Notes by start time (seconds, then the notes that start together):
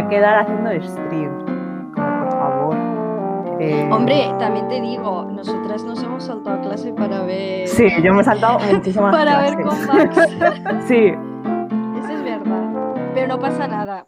Already playing: G#2 F#3 G#3 C4 F4
0.47 F#3 C4 F4
0.72 D#2 F#3
0.96 D#2 D#3
1.47 D#2 F#3 C4 F4
1.96 G2 F3 A#3 D4
2.23 C4
2.69 D2 F3 A#3 D4
2.94 D2 A3
3.18 G3
3.43 C#2 F3
3.69 G3 A#3 E4 A4
3.96 C2 C3
4.47 A#3 E4 A4
4.72 G2
4.96 G2
5.46 A1 A#3 E4 A4
5.96 D2 D3 F3 C4 E4
6.22 D2
6.47 F3 C4 E4
6.71 A1 A3
6.97 A2 F3 C4 E4
7.71 D2 G3 A#3 E4
7.95 C2 C3 A#3
8.21 C2 G3
8.47 G3 A#3 E4
8.71 G2
8.97 G2 G3 A#3 E4
9.45 E4
9.70 C2 A3 C4 E4 G4
9.95 F2 F3 E4
10.20 F2
10.70 C2 A3 E4 G4
10.94 C3 E4
11.23 C4
11.44 A3 E4 G4
11.48 F4
11.70 E2 A3 C4 F4
11.95 D2 D3
12.20 D2
12.44 A3 C4 F4
12.49 A3
12.70 A1 C4
12.95 C#2 C#3 F3 B3 D#4
13.23 B3
13.45 F3 B3 D#4
13.70 C#2